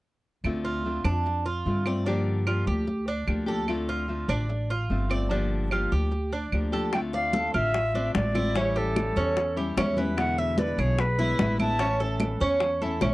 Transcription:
0.44 D2 D3 A3 C4 F4, claves
0.65 F4
0.84 D3 A3 C4 F4
1.04 F2 D4, claves
1.26 muted nylon-string guitar stroke
1.46 F4
1.66 G2 D3 A3 C4 F4
1.86 A3 C4 F4 D5, claves
2.06 D3 F3 A#3 D4 G4
2.47 F3 A#3 D4 F4 G4, claves
2.67 D2 G4
2.87 muted nylon-string guitar stroke
3.08 D4
3.27 D2 F3 A#3 D4 G4, claves
3.46 F3 A#3 D4 G4 A4
3.68 D3 A3 C4 F4, claves
3.89 F4
4.08 D3 A3 C4 F4
4.28 A1 D4, claves
4.49 muted nylon-string guitar stroke
4.70 F4
4.90 G1 D3 A3 C4 F4
5.09 A3 C4 F4 D5, claves
5.30 D3 F3 A#3 D4 G4
5.71 F3 A#3 D4 F4 G4, claves
5.92 D2 G4
6.11 muted nylon-string guitar stroke
6.33 D4
6.52 D2 F3 A#3 D4 G4, claves
6.72 F3 A#3 D4 G4 A4
6.93 D3 A3 C4 F4 G5, high bongo, high conga, claves
7.13 D5 F5, high bongo, high conga
7.33 A4, high bongo, high conga
7.54 A1 F4 E5, high conga, claves
7.74 muted nylon-string guitar stroke, high bongo, high conga
7.94 A3 C4 D4 F4, high bongo, high conga
8.14 A1 D3 A3 C4 F4 D5, high bongo, low bongo, high conga
8.34 A3 C4 E4 F4, high bongo, high conga, claves
8.54 E3 G3 C#4 E4 C#5, high bongo, high conga
8.76 G4 A4, high bongo, high conga
8.96 high bongo, high conga, claves
9.16 E2 C#4, high bongo, high conga
9.36 muted nylon-string guitar stroke, high bongo, high conga
9.57 G3 C#4 E4 G4, high conga
9.77 E2 E3 G3 C#4 E4, high bongo, low bongo, high conga, claves
9.97 G3 C#4 E4 B4, high bongo, high conga
10.17 B2 D3 G#3 B3 E4 F#5, high bongo, high conga, claves
10.38 E5, high bongo, high conga
10.58 B4 D5, high bongo, high conga
10.78 B1 G#4 C#5, high conga, claves
10.99 B4, muted nylon-string guitar stroke, high bongo, high conga
11.19 D3 G#3 B3 E4, high bongo, high conga
11.39 A1 D3 G#3 B3 E4, high bongo, low bongo, high conga
11.59 D3 G#3 B3 E4 A5, high bongo, high conga, claves
11.79 E3 A3 C#4 E4, high bongo, high conga
12.00 A4, high bongo, high conga
12.20 high bongo, high conga, claves
12.40 E2 C#4, high bongo, high conga
12.60 muted nylon-string guitar stroke, high bongo, high conga
12.81 A3 C#4 E4 A4, high conga
13.01 A#1 E3 A3 C#4 E4, high bongo, high conga, claves

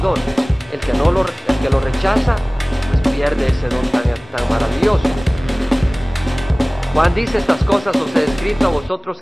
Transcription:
Already playing: F1
0.16 D#1, snare, ride
0.27 snare
0.37 snare, ride
0.50 kick
0.60 ride
0.82 F1, ride
0.93 snare
1.05 kick, ride
1.15 snare
1.27 ride
1.38 ride
1.49 G#1, snare, ride
1.61 snare
1.72 F1, kick, ride
1.82 ride
1.93 snare, ride
2.05 snare
2.16 snare, ride
2.27 kick
2.37 ride
2.60 ride
2.72 snare
2.82 ride
2.94 kick
3.04 snare, ride
3.26 ride
3.38 snare
3.49 kick, ride
3.71 D#1, snare, ride
3.83 snare
3.94 snare, ride
4.05 kick
4.16 ride
4.38 F1, ride
4.49 snare
4.60 snare, ride
4.71 snare
4.82 F1, snare, ride
4.94 kick
5.05 snare, ride
5.16 snare
5.26 F1, kick, ride
5.38 ride
5.49 snare, ride
5.60 snare
5.71 snare, ride
5.82 kick
5.94 ride
6.15 ride
6.26 snare
6.38 ride
6.50 kick
6.60 snare, ride
6.83 ride
6.94 snare
7.04 kick, ride
7.27 D#1, snare, ride
7.38 snare
7.49 snare, ride
7.61 kick
7.71 snare, ride
7.93 snare, ride
8.06 snare
8.16 snare, ride
8.27 D#1, snare, ride
8.38 ride
8.49 ride
8.61 snare, ride
8.72 snare
8.83 F1

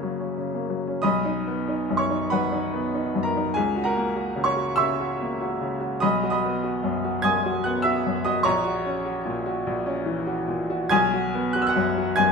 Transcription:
Already playing: F#2 C#3 F#3 A#3 C#4 C#5 D#5
0.03 F#3
0.20 C#4
0.38 C#3
0.54 A#3
0.70 F#3
0.87 C#4
1.02 B1 D#5 B5 D#6
1.25 D#4
1.47 B3
1.68 D#4
1.90 F#2
1.97 C#5 C#6
2.10 D#4
2.30 F#2 B4 F#5 B5
2.52 D#4
2.73 B3
2.94 D#4
3.15 F#2
3.23 A#4 A#5
3.36 D#4
3.54 C#2 G#4 G#5
3.76 F#4
3.84 A#4 F#5 A#5
3.96 A#3
4.16 F#4
4.36 C#3
4.44 C#5 C#6
4.56 F#4
4.76 C#3 E5 C#6 E6
5.00 F#4
5.21 A#3
5.41 F#4
5.61 C#3
5.81 F#4
6.00 B1 D#5 B5 D#6
6.23 F#4
6.30 D#5 B5 D#6
6.44 B3
6.64 F#4
6.83 F#2
7.04 F#4
7.22 F#2 G#5 D#6 G#6
7.46 F#4
7.64 B3 F#5 F#6
7.82 F#4 E5 E6
8.07 F#2
8.25 F#4 D#5 D#6
8.43 A#1 C#5 A#5 C#6
8.65 F#4
8.86 C#4
9.06 F#4
9.25 A#2
9.46 F#4
9.67 A#1
9.86 C#4
10.06 E3
10.27 F#4
10.48 A#2
10.70 F#4
10.89 B1 G#5 D#6 G#6
11.14 F#4
11.35 B3
11.53 F#4 F#6
11.62 E6
11.67 F#5 F#6
11.76 F#2
11.98 F#4
12.16 F#2 G#5 G#6

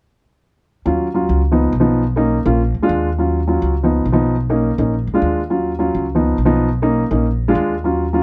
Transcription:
0.85 D#2 F#3 C#4 F4
1.14 F#3 C#4 F4
1.29 C#2
1.52 F3 B3 D#4
1.73 B1
1.80 F3 B3 D#4
2.16 A#3 C#4 D#4
2.45 A#1 A#3 C#4 F4
2.74 D2
2.82 G#3 D4 F4
2.89 D#2
3.18 F#3 C#4 F4
3.47 F#3 C#4 F4
3.62 C#2
3.83 F3 B3 D#4
4.06 B1
4.12 F3 B3 D#4
4.50 A#3 C#4 D#4
4.78 A#1 A#3 C#4 D#4
5.07 D2
5.14 G#3 D4 F4
5.22 D#2
5.50 F#3 C#4 F4
5.79 F#3 C#4 F4
5.95 C#2
6.15 F3 B3 D#4
6.38 B1
6.45 F3 B3 D#4
6.82 A#3 C#4 D#4
7.11 A#1 A#3 C#4 D#4
7.48 G#3 D4 F4
7.55 D#2
7.84 F#3 C#4 F4
8.13 F#3 C#4 F4

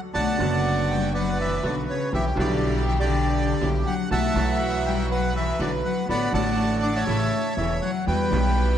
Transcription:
0.14 B1 B2 D3 F#3 A3 B3 D4 F#4 D5 F#5 A5
0.38 F#1 F#2 D3 F#3 B3 D4 F#4
0.91 G3 G5
1.14 F#3 B4 D5 F#5
1.41 E3 E5
1.62 B1 B2 D3 F#3 B3 D4 F#4 D5
1.90 C#3 C#5
2.12 B1 B2 D3 E3 G3 B3 E4 G4 E5
2.35 B1 B2 D3 G3 B3 E4 G4
2.39 D5
2.88 E3 E5
3.00 D3 G4 D5
3.61 B1 B2 D3 G3 B3 E4 G4
3.86 F#3 F#5
4.11 B1 B2 E3 F#3 A3 B3 E4 F#4 E5 F#5 A5
4.33 B1 B2 E3 F#3 B3 E4 F#4
4.37 F#4
4.86 G3 G5
5.11 F#3 B4 F#5
5.35 E3 E5
5.59 B1 B2 D3 E3 F#3 B3 E4 F#4 D5
5.84 F#3 F#5
6.08 A1 A2 D3 F#3 A3 B3 D4 F#4 D5 F#5 B5
6.31 A1 A2 D3 F#3 A3 D4 F#4 D5 F#5 A5
6.35 F#4
6.83 D4 D6
6.96 A3 C#5 E5 A5
7.06 A1 A2 C#3 E3 A3 C#4 E4
7.57 E1 E2 C#3 E3 A3 C#4 E4 E5
7.82 F#3 F#5
8.06 E2 E3 G3 B3 E4 F#4 B4 G5
8.30 B1 B2 E3 G3 B3 E4 G4

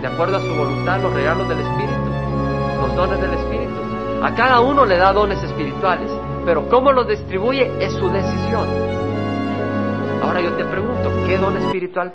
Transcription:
Already playing: B2 D4
0.00 F#4 B4
0.05 B1 B2 F#3 D4 F#4 B4 F#5 D6
0.28 D6
0.51 C#6
0.94 F#3 F#4 B5 D6
1.64 A5
1.69 C#3
1.73 C#4
1.78 F4
1.85 C#2 C#3 F3 G#3 C#4 F4 G#4 C#5 G#5 C#6
2.08 A5
2.31 F3 G#4 G#5 C#6
2.58 B2
2.63 C#4
2.68 F4
2.75 B1 B2 F3 G#4 C#6
3.48 A2
3.53 C#4
3.57 F#4
3.61 A1 F#3 A3 F#4 A4 C#5 C#6
3.66 A2
4.32 A5
4.37 B2
4.42 D4
4.46 G4
4.51 G4 B4 F#5
4.55 B1 B2 G3 D4 B4 B5
5.00 E5
5.24 D5
5.30 C#3
5.34 C#4
5.39 F#4
5.43 A3 C#4 A4 D5
5.47 C#2 C#3 F#3 F#4 A4 C#6
5.94 F#3 A4 C#5 C#6
6.23 C#3
6.28 C#4
6.32 F4
6.37 F3 G#4
6.41 G#3 F4 G#4 C#5 C#6
7.15 F#2
7.19 C#4
7.24 F#4
7.28 F#2 F#3 A4 C#5
7.32 F#1 A3 C#4 F#4 A4 C#5
8.00 A5
8.23 G#5
8.89 F#5
8.95 G#2
9.00 C#4
9.04 F4
9.09 G#1 G#2 B3 B4 F5
9.13 G#1 G#3 F4 B4 C#5 F5
9.56 G#3 B4 C#5
10.02 G#3 B4 C#5
10.76 F#2
10.80 C#4
10.85 F#4
10.89 F#1 F#2 A3 F#4 A4 C#5
10.94 F#3 C#4 F#4 A4 C#5
11.61 B5

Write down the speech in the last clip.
de acuerdo a su voluntad, los regalos del Espíritu, los dones del Espíritu. A cada uno le da dones espirituales, pero cómo los distribuye es su decisión. Ahora yo te pregunto, ¿qué don espiritual